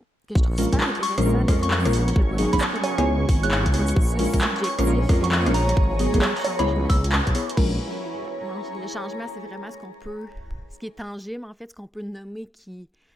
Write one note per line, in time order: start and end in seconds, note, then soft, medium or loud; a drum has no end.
0.35 0.66 A#1 loud
0.35 2.55 C#4 medium
0.35 7.58 C#6 medium
0.35 kick loud
0.58 0.70 G#3 medium
0.58 0.70 C#4 medium
0.58 0.70 F4 medium
0.58 0.70 A#4 medium
0.58 open hi-hat loud
0.73 0.78 A#1 loud
0.73 1.14 G#3 medium
0.73 1.14 C#4 medium
0.73 1.14 F4 medium
0.73 1.14 A#4 medium
0.73 2.16 A#4 medium
0.73 kick medium
0.73 closed hi-hat medium
0.80 clap loud
0.95 closed hi-hat soft
1.03 1.19 C#6 loud
1.03 open hi-hat loud
1.18 1.45 A#1 loud
1.18 1.22 G#3 medium
1.18 1.22 C#4 medium
1.18 1.23 F4 medium
1.18 1.23 A#4 medium
1.18 3.45 G#5 medium
1.18 cross-stick medium
1.18 closed hi-hat medium
1.26 1.46 G#3 medium
1.26 1.46 C#4 medium
1.26 1.46 F4 medium
1.26 1.46 A#4 medium
1.48 1.87 F2 medium
1.48 1.82 G#3 loud
1.48 1.82 C#4 medium
1.48 1.82 F4 medium
1.48 1.82 A#4 loud
1.48 kick loud
1.48 cross-stick medium
1.48 open hi-hat loud
1.62 1.68 C#6 medium
1.62 closed hi-hat medium
1.70 1.80 C#6 medium
1.70 clap loud
1.85 2.12 A#1 medium
1.85 1.90 G#3 medium
1.85 1.90 C#4 medium
1.85 1.90 F4 medium
1.85 1.90 A#4 medium
1.85 cross-stick medium
1.85 closed hi-hat medium
1.93 open hi-hat loud
2.08 closed hi-hat medium
2.16 2.47 G#1 loud
2.16 3.45 F#4 medium
2.16 kick loud
2.38 2.51 F#3 medium
2.38 2.51 B3 medium
2.38 2.51 D#4 medium
2.38 2.51 G#4 medium
2.38 open hi-hat loud
2.53 2.59 G#1 medium
2.53 2.58 F#3 loud
2.53 2.58 B3 medium
2.53 2.58 D#4 medium
2.53 2.58 G#4 loud
2.53 2.64 B5 medium
2.53 kick medium
2.53 closed hi-hat medium
2.61 clap loud
2.61 high bongo medium
2.76 closed hi-hat soft
2.83 2.93 G#5 medium
2.83 open hi-hat loud
2.83 high bongo medium
2.98 3.25 C#2 loud
2.98 3.40 B3 loud
2.98 3.40 E4 medium
2.98 3.40 G#4 medium
2.98 3.40 C#5 loud
2.98 3.03 G#5 medium
2.98 cross-stick medium
2.98 closed hi-hat medium
3.29 3.67 G#1 medium
3.29 kick loud
3.29 open hi-hat loud
3.36 6.16 C#5 medium
3.43 3.72 B3 medium
3.43 3.72 E4 medium
3.43 3.72 G#4 medium
3.43 3.72 C#5 loud
3.43 3.74 F#6 medium
3.43 closed hi-hat medium
3.51 clap loud
3.66 3.93 C#2 medium
3.66 kick medium
3.66 closed hi-hat medium
3.74 3.83 B3 medium
3.74 3.83 E4 medium
3.74 3.83 G#4 medium
3.74 3.83 C#5 medium
3.74 cross-stick soft
3.74 open hi-hat loud
3.88 closed hi-hat medium
3.96 4.27 A#1 loud
3.96 6.16 G#4 medium
3.96 kick loud
4.19 4.31 G#3 medium
4.19 4.31 C#4 medium
4.19 4.31 F4 medium
4.19 4.31 A#4 medium
4.19 open hi-hat loud
4.34 4.39 A#1 loud
4.34 4.75 G#3 medium
4.34 4.75 C#4 medium
4.34 4.75 F4 medium
4.34 4.75 A#4 medium
4.34 kick medium
4.34 closed hi-hat medium
4.41 clap loud
4.49 6.16 A#5 medium
4.56 closed hi-hat soft
4.64 4.80 C#6 loud
4.64 open hi-hat loud
4.79 5.06 A#1 loud
4.79 4.83 G#3 medium
4.79 4.83 C#4 medium
4.79 4.83 F4 medium
4.79 4.83 A#4 medium
4.79 cross-stick medium
4.79 closed hi-hat medium
4.87 5.07 G#3 medium
4.87 5.07 C#4 medium
4.87 5.07 F4 medium
4.87 5.07 A#4 loud
5.09 5.48 F2 medium
5.09 5.43 G#3 loud
5.09 5.43 C#4 medium
5.09 5.43 F4 medium
5.09 5.43 A#4 loud
5.09 kick loud
5.09 cross-stick medium
5.09 open hi-hat loud
5.23 5.29 C#6 medium
5.23 closed hi-hat medium
5.31 5.41 C#6 medium
5.31 clap loud
5.46 5.73 A#1 medium
5.46 5.51 G#3 medium
5.46 5.51 C#4 medium
5.46 5.51 F4 medium
5.46 5.51 A#4 medium
5.46 cross-stick medium
5.46 closed hi-hat medium
5.54 5.71 A#5 loud
5.54 open hi-hat loud
5.69 closed hi-hat medium
5.77 6.07 G#1 loud
5.77 7.06 F#4 medium
5.77 kick loud
5.85 7.06 B4 medium
5.99 6.12 F#3 medium
5.99 6.12 B3 medium
5.99 6.12 D#4 medium
5.99 6.12 G#4 medium
5.99 open hi-hat loud
6.14 6.20 G#1 loud
6.14 6.19 F#3 loud
6.14 6.19 B3 medium
6.14 6.19 D#4 medium
6.14 6.19 G#4 loud
6.14 kick medium
6.14 closed hi-hat medium
6.22 clap loud
6.22 high bongo medium
6.37 closed hi-hat soft
6.45 open hi-hat loud
6.45 high bongo medium
6.59 6.86 C#2 loud
6.59 7.01 B3 loud
6.59 7.01 E4 medium
6.59 7.01 G#4 medium
6.59 7.01 C#5 loud
6.59 6.71 B5 medium
6.59 cross-stick medium
6.59 closed hi-hat medium
6.89 7.20 C#2 medium
6.89 7.54 E6 medium
6.89 kick loud
6.89 open hi-hat loud
7.04 closed hi-hat medium
7.12 clap loud
7.27 7.32 B1 loud
7.27 kick medium
7.27 closed hi-hat medium
7.35 7.44 B3 medium
7.35 7.44 E4 medium
7.35 7.44 G#4 medium
7.35 7.44 C#5 medium
7.35 cross-stick soft
7.35 open hi-hat loud
7.49 closed hi-hat medium
7.57 7.78 A#1 loud
7.57 7.75 G#3 medium
7.57 7.75 C#4 medium
7.57 7.75 F4 medium
7.57 9.34 G#4 medium
7.57 7.75 A#4 loud
7.57 kick loud
7.57 crash medium
7.66 9.34 C#5 medium
7.73 9.34 A#5 medium